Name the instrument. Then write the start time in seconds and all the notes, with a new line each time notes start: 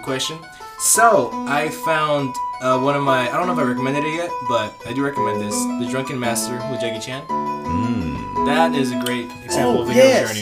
harpsichord
0.07 A4
0.24 C6
0.43 F#5
0.60 A4
0.78 C6
0.95 D#3 B5
1.13 B4
1.32 B3 B5
1.49 F#5
1.67 B4
1.83 B5
2.01 F#5
2.18 B4
2.36 B5
2.53 F#5
2.71 D#4 B4
2.89 B5
3.07 E3 B5
3.25 B4
3.42 B3 B5
3.59 G5
3.77 B4
3.94 B5
4.12 G5
4.29 B4
4.45 B5
4.64 G5
4.80 B4
4.98 B5
5.16 G#2 B5
5.34 B4
5.51 B3 D6
5.69 E5
5.87 B4
6.05 D6
6.24 A2 A5
6.41 A4
6.60 A3 C6
6.77 E5
6.95 A4
7.12 C6
7.29 D2 B5
7.46 B4
7.65 B3 B5
7.83 F5
8.00 B4
8.18 B5
8.36 E2 B5
8.55 B4
8.73 B3 G#5
8.92 E5
9.10 B4
9.29 G#5
9.48 F2 A5
9.67 A4
9.86 A3 A5
10.05 C5
10.25 C4 A4